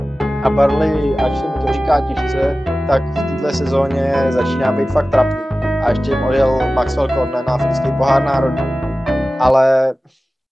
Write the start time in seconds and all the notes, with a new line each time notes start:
Already playing: C#2 E3 B3 D#4 B4
0.20 C#2 G#3 G#4
0.45 C#2 G#3 G#4
0.69 C#2 G#4 G#5
0.94 A1
1.18 C2 E3 C4 D4 G4 G5
1.56 C2
1.67 C2 G4 G5
1.93 C2
2.17 C2 F#4 F#5
2.42 C2
2.66 E2 E4 E5
2.92 D2
3.16 E2 F#3 G#3 E4 E5
3.53 E2
3.66 E2
3.90 E2
4.14 E2 F#3 G#3 B3 E4 B4
4.39 E2 B3 B4
4.63 G#2 E4 E5
4.89 F#1
5.13 G#1 D#4 D#5
5.51 G#1
5.62 G#1 D#4 D#5
5.87 G#1 G#3 B3 D#4
6.11 G#1 C#4 C#5
6.37 G#1
6.60 B1 F#4 F#5
6.86 C#2
7.09 E4 E5
7.48 C#2
7.59 C#2 E3 B3 E4 D#5 E5
7.84 C#2
8.08 C#2 D#4 D#5
8.33 C#2 E3 B3 D#4
8.57 C#2 E4 E5
8.83 A1
9.06 C2 E3 C4 D4 D5
9.45 C2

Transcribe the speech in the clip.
A Burnley, až se mi to říká těžce, tak v této sezóně začíná být fakt trapný. A ještě jim odjel Maxwell Corner na africký pohár národů. Ale